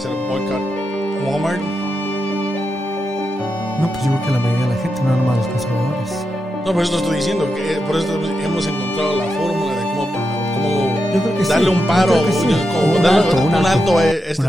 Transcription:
0.00 1.56 G2 soft
0.00 3.41 G3 soft
0.00 3.35 D4 soft
0.00 0.77 C5 soft
0.07 0.43 D3 soft
0.29 0.64 G3 soft
0.51 0.86 D4 soft
0.72 1.07 D5 soft
0.76 1.63 A#4 soft
0.93 1.29 G4 soft
1.16 1.51 D5 soft
1.37 1.73 D4 soft
1.59 3.35 G2 soft
1.59 2.58 D5 soft
1.82 2.21 D3 soft
2.05 2.45 G3 soft
2.30 2.67 D4 soft
2.54 2.89 D5 soft
2.54 3.40 G5 soft
2.75 3.10 G4 soft
2.97 3.31 D5 soft
3.18 3.39 D4 soft
3.39 5.02 A2 soft
3.39 6.74 F#3 soft
3.39 6.71 D4 soft
3.39 4.24 F#5 soft
3.60 3.93 A3 soft
3.80 4.14 F#3 soft
4.01 4.35 D4 soft
4.21 4.55 D5 soft
4.21 4.67 D5 soft
4.43 4.77 F#4 soft
4.65 6.33 C5 soft
4.65 4.98 D5 soft
4.86 5.19 D4 soft
5.06 6.70 A2 soft
5.27 5.61 A3 soft
5.48 5.82 F#3 soft
5.70 6.03 D4 soft
5.91 6.24 D5 soft
6.11 6.45 F#4 soft
6.33 6.66 D5 soft
6.54 6.75 D4 soft
6.74 8.41 G2 soft
6.74 10.10 G3 soft
6.74 10.10 D4 soft
6.74 7.60 C5 soft
6.96 7.30 D3 soft
7.17 7.51 G3 soft
7.38 7.72 D4 soft
7.59 8.46 A#4 soft
7.59 7.94 D5 soft
7.81 8.15 G4 soft
8.03 8.37 D5 soft
8.25 8.58 D4 soft
8.45 10.11 G2 soft
8.45 9.35 D5 soft
8.67 9.03 D3 soft
8.90 9.25 G3 soft
9.13 9.46 D4 soft
9.33 9.67 D5 soft
9.33 10.16 A5 medium
9.55 9.87 G4 soft
9.75 10.07 D5 soft
9.96 10.15 D4 soft
10.14 11.72 A#2 soft
10.14 13.29 G3 soft
10.14 13.28 D4 soft
10.14 10.98 G5 medium
10.36 10.68 A#3 soft
10.56 10.88 G3 soft
10.76 11.08 D4 soft
10.96 11.28 D5 soft
10.96 11.37 D#5 soft
11.17 11.48 G4 soft
11.35 12.54 D5 soft
11.35 11.67 D5 soft
11.55 11.87 D4 soft
11.76 13.29 A#2 soft
11.95 12.27 A#3 soft
12.16 12.47 G3 soft
12.35 12.66 D4 soft
12.54 12.86 D5 soft
12.54 13.35 F5 medium
12.74 13.05 G4 soft
12.94 13.25 D5 soft
13.13 13.33 D4 soft
13.32 14.12 D#2 soft
13.32 14.12 G3 soft
13.32 14.12 D4 soft
13.32 14.12 G5 medium
13.52 13.83 A#2 soft
13.71 14.02 G3 soft
13.91 14.12 D#4 soft

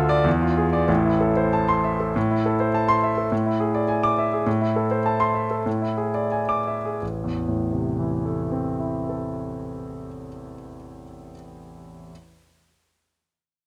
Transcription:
0.00 0.23 D2 medium
0.00 0.28 F4 medium
0.00 0.19 A4 medium
0.09 0.25 D5 medium
0.24 0.86 E2 medium
0.41 0.66 F4 medium
0.57 0.83 G#4 medium
0.73 0.89 D5 medium
0.88 2.11 A1 medium
0.88 2.12 A2 medium
1.05 1.31 E4 medium
1.21 1.46 A4 medium
1.37 1.62 C5 medium
1.53 1.78 A5 medium
1.68 1.94 C6 medium
1.84 2.09 E5 medium
2.00 2.15 A4 medium
2.16 3.28 A2 medium
2.31 2.54 E4 medium
2.46 2.69 A4 medium
2.60 2.83 C5 medium
2.74 2.97 A5 medium
2.88 3.11 C6 medium
3.04 3.26 E5 medium
3.17 3.32 A4 medium
3.32 4.42 A2 medium
3.46 3.69 E4 medium
3.60 3.83 G#4 medium
3.75 3.97 D5 medium
3.88 4.11 G#5 medium
4.03 4.26 D6 medium
4.18 4.41 E5 medium
4.33 4.47 G#4 medium
4.46 5.62 A2 medium
4.61 4.84 E4 medium
4.76 4.99 A4 medium
4.91 5.14 C5 medium
5.06 5.29 A5 medium
5.20 5.44 C6 medium
5.35 5.59 E5 medium
5.51 5.66 A4 medium
5.66 6.98 A2 medium
5.82 6.08 E4 medium
5.97 6.24 G#4 medium
6.14 6.41 D5 medium
6.31 6.59 G#5 medium
6.49 6.77 D6 medium
6.67 6.95 E5 soft
6.85 7.02 G#4 soft
7.02 10.06 A1 soft
7.24 10.28 E2 soft
7.48 10.52 A2 soft
7.72 10.76 C3 soft
7.99 11.02 E3 soft
8.25 11.29 A3 soft
8.52 11.33 C4 soft
8.80 11.33 E4 soft
9.09 11.34 A4 soft

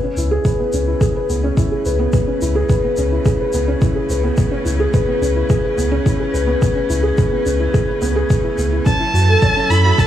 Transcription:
0.00 8.86 C#3 medium
0.00 0.17 C#4 medium
0.10 10.07 B4 medium
0.17 0.39 C#2 loud
0.17 0.31 E4 medium
0.17 shaker medium
0.31 10.07 C#4 medium
0.31 0.44 G#4 medium
0.45 0.59 B4 medium
0.45 kick medium
0.45 shaker soft
0.60 0.67 B3 medium
0.73 0.95 C#2 medium
0.73 0.87 C#4 medium
0.73 shaker medium
0.87 0.95 E4 medium
1.01 1.15 G#4 medium
1.01 kick medium
1.01 shaker soft
1.16 1.29 B4 medium
1.29 1.51 C#2 medium
1.29 1.43 B3 medium
1.29 shaker medium
1.44 1.57 C#4 medium
1.57 1.71 E4 medium
1.57 kick medium
1.57 shaker soft
1.71 1.79 G#4 medium
1.85 2.07 C#2 medium
1.85 1.93 B4 medium
1.85 shaker medium
1.99 2.12 B3 medium
2.13 2.27 B3 medium
2.13 kick loud
2.13 shaker medium
2.27 2.41 C#4 medium
2.42 2.63 C#2 medium
2.42 2.55 E4 medium
2.42 shaker medium
2.55 2.69 G#4 medium
2.69 2.83 B4 medium
2.69 kick loud
2.69 shaker soft
2.84 2.92 B3 medium
2.97 3.19 C#2 medium
2.97 3.11 C#4 medium
2.97 shaker medium
3.12 3.20 E4 medium
3.25 3.39 G#4 medium
3.25 kick medium
3.25 shaker medium
3.40 3.53 B4 medium
3.53 3.75 C#2 medium
3.53 3.67 B3 medium
3.53 shaker medium
3.68 3.81 C#4 medium
3.82 3.95 E4 medium
3.82 kick loud
3.82 shaker medium
3.95 4.03 G#4 medium
4.09 4.31 C#2 medium
4.09 4.18 B4 medium
4.09 shaker medium
4.23 4.36 B3 medium
4.37 4.51 B3 medium
4.37 kick loud
4.37 shaker medium
4.51 4.65 C#4 medium
4.65 4.87 C#2 medium
4.65 4.79 E4 medium
4.65 shaker medium
4.80 4.93 G#4 loud
4.94 5.07 B4 medium
4.94 kick medium
4.94 shaker medium
5.08 5.16 B3 medium
5.21 5.43 C#2 medium
5.21 5.35 C#4 medium
5.21 shaker medium
5.36 5.44 E4 medium
5.50 5.63 G#4 medium
5.50 kick loud
5.50 shaker medium
5.64 5.77 B4 medium
5.77 5.99 C#2 medium
5.77 5.91 B3 medium
5.77 shaker medium
5.92 6.05 C#4 loud
6.05 6.19 E4 medium
6.05 kick medium
6.05 shaker medium
6.19 6.28 G#4 medium
6.33 6.56 C#2 medium
6.33 6.42 B4 medium
6.33 shaker medium
6.47 6.60 B3 medium
6.62 6.75 B3 medium
6.62 kick loud
6.62 shaker medium
6.75 6.89 C#4 medium
6.89 7.12 C#2 medium
6.89 7.03 E4 medium
6.89 shaker medium
7.03 7.17 G#4 medium
7.17 7.31 B4 medium
7.17 kick medium
7.17 shaker medium
7.32 7.40 B3 medium
7.46 7.68 C#2 medium
7.46 7.59 C#4 medium
7.46 shaker medium
7.60 7.68 E4 medium
7.73 7.87 G#4 medium
7.73 kick loud
7.73 shaker medium
7.87 8.01 B4 medium
8.02 8.24 C#2 medium
8.02 8.15 B3 medium
8.02 shaker medium
8.16 8.29 G#4 medium
8.30 8.44 B3 medium
8.30 kick loud
8.30 shaker medium
8.44 8.57 E4 medium
8.58 8.80 C#2 medium
8.58 8.72 B3 medium
8.58 shaker medium
8.72 8.86 E4 medium
8.86 10.07 F#3 medium
8.86 9.00 C#4 medium
8.86 9.71 A5 loud
8.86 kick medium
8.86 shaker medium
9.00 9.13 E4 medium
9.13 9.36 F#2 medium
9.13 9.28 F#4 medium
9.13 10.07 A4 medium
9.13 shaker medium
9.29 9.42 A4 medium
9.40 9.56 C#5 medium
9.40 10.07 E5 medium
9.40 kick medium
9.40 shaker soft
9.56 9.64 C#4 medium
9.69 9.92 F#2 medium
9.69 9.84 E4 medium
9.69 10.00 B5 loud
9.69 shaker medium
9.85 9.93 F#4 medium
9.98 10.07 A4 medium
9.98 10.07 A5 loud
9.98 kick loud
9.98 shaker medium

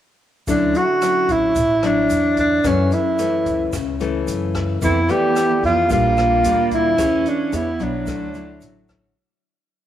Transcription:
0.47 0.73 D2 medium
0.47 1.53 D3 soft
0.47 0.82 F#3 medium
0.47 0.83 C#4 soft
0.47 0.78 D4 medium
0.47 0.83 E4 medium
0.47 kick medium
0.47 closed hi-hat soft
0.47 shaker medium
0.74 1.33 F#4 medium
0.74 closed hi-hat soft
0.74 shaker soft
1.02 1.55 F#3 soft
1.02 1.56 C#4 soft
1.02 1.56 E4 medium
1.02 cross-stick medium
1.02 closed hi-hat soft
1.02 shaker medium
1.29 1.54 A1 medium
1.29 1.87 E4 medium
1.29 kick soft
1.29 closed hi-hat soft
1.29 shaker soft
1.56 2.06 A1 medium
1.56 2.62 A2 soft
1.56 kick soft
1.56 closed hi-hat soft
1.56 shaker medium
1.83 2.60 F#3 medium
1.83 2.39 D4 medium
1.83 2.60 E4 medium
1.83 cross-stick medium
1.83 closed hi-hat soft
1.83 shaker soft
2.10 2.61 E2 medium
2.10 closed hi-hat soft
2.10 shaker medium
2.37 2.68 D4 medium
2.37 kick soft
2.37 closed hi-hat soft
2.37 shaker soft
2.64 3.70 F#2 medium
2.64 2.90 F#2 medium
2.64 2.99 E3 medium
2.64 2.99 A3 soft
2.64 2.99 C#4 medium
2.64 2.95 C#4 medium
2.64 kick soft
2.64 cross-stick soft
2.64 closed hi-hat soft
2.64 shaker medium
2.91 3.74 E4 medium
2.91 closed hi-hat soft
2.91 shaker soft
3.19 3.73 E3 soft
3.19 3.73 A3 soft
3.19 3.73 C#4 medium
3.19 closed hi-hat soft
3.19 shaker medium
3.46 3.71 C#2 medium
3.46 kick soft
3.46 closed hi-hat soft
3.46 shaker soft
3.73 4.23 C#2 medium
3.73 4.79 C#3 soft
3.73 kick soft
3.73 cross-stick medium
3.73 closed hi-hat soft
3.73 shaker medium
4.00 4.77 E3 medium
4.00 4.77 A3 medium
4.00 4.78 C#4 medium
4.00 closed hi-hat soft
4.00 shaker soft
4.27 4.78 F#2 medium
4.27 closed hi-hat soft
4.27 shaker medium
4.54 kick soft
4.54 cross-stick medium
4.54 closed hi-hat soft
4.54 shaker soft
4.81 5.87 F2 medium
4.81 5.07 F2 medium
4.81 4.98 E3 medium
4.81 4.98 A3 medium
4.81 5.91 B3 medium
4.81 4.98 C4 soft
4.81 5.12 E4 medium
4.81 kick soft
4.81 closed hi-hat soft
4.81 shaker medium
5.08 5.86 E3 medium
5.08 5.86 A3 medium
5.08 5.64 G4 medium
5.08 5.64 D5 medium
5.08 closed hi-hat soft
5.08 shaker soft
5.36 cross-stick medium
5.36 closed hi-hat soft
5.36 shaker medium
5.63 5.88 F2 medium
5.63 5.89 F4 loud
5.63 kick soft
5.63 closed hi-hat soft
5.63 shaker soft
5.90 6.41 A#1 medium
5.90 6.96 A#2 medium
5.90 6.40 G3 medium
5.90 6.98 A#3 loud
5.90 6.40 D4 medium
5.90 6.40 F4 medium
5.90 6.68 F4 medium
5.90 kick medium
5.90 closed hi-hat soft
5.90 shaker medium
6.17 cross-stick medium
6.17 closed hi-hat soft
6.17 shaker soft
6.44 6.95 D2 medium
6.44 6.94 G3 medium
6.44 6.94 D4 medium
6.44 6.95 F4 medium
6.44 closed hi-hat soft
6.44 shaker medium
6.71 7.30 E4 medium
6.71 kick soft
6.71 closed hi-hat soft
6.71 shaker soft
6.98 7.24 E2 medium
6.98 7.50 E3 medium
6.98 7.55 C#4 medium
6.98 7.35 G#4 medium
6.98 7.35 C#5 medium
6.98 kick soft
6.98 cross-stick medium
6.98 closed hi-hat soft
6.98 shaker medium
7.26 7.57 D4 medium
7.26 closed hi-hat soft
7.26 shaker soft
7.52 7.78 E2 medium
7.52 8.09 B3 loud
7.52 7.68 D4 soft
7.52 7.84 E4 medium
7.52 7.69 G#4 soft
7.52 7.69 C#5 soft
7.52 closed hi-hat soft
7.52 shaker medium
7.80 8.05 B1 medium
7.80 8.30 F#3 medium
7.80 8.90 D4 medium
7.80 8.30 E4 medium
7.80 8.30 C#5 soft
7.80 kick soft
7.80 closed hi-hat soft
7.80 shaker soft
8.07 8.58 D2 medium
8.07 9.13 D3 soft
8.07 8.62 A3 medium
8.07 kick medium
8.07 cross-stick medium
8.07 closed hi-hat soft
8.07 shaker medium
8.34 9.14 F#3 medium
8.34 9.14 E4 medium
8.34 closed hi-hat soft
8.34 shaker soft
8.61 9.11 A1 medium
8.61 9.15 F#3 medium
8.61 closed hi-hat soft
8.61 shaker medium
8.88 kick soft
8.88 cross-stick medium
8.88 closed hi-hat soft
8.88 shaker soft

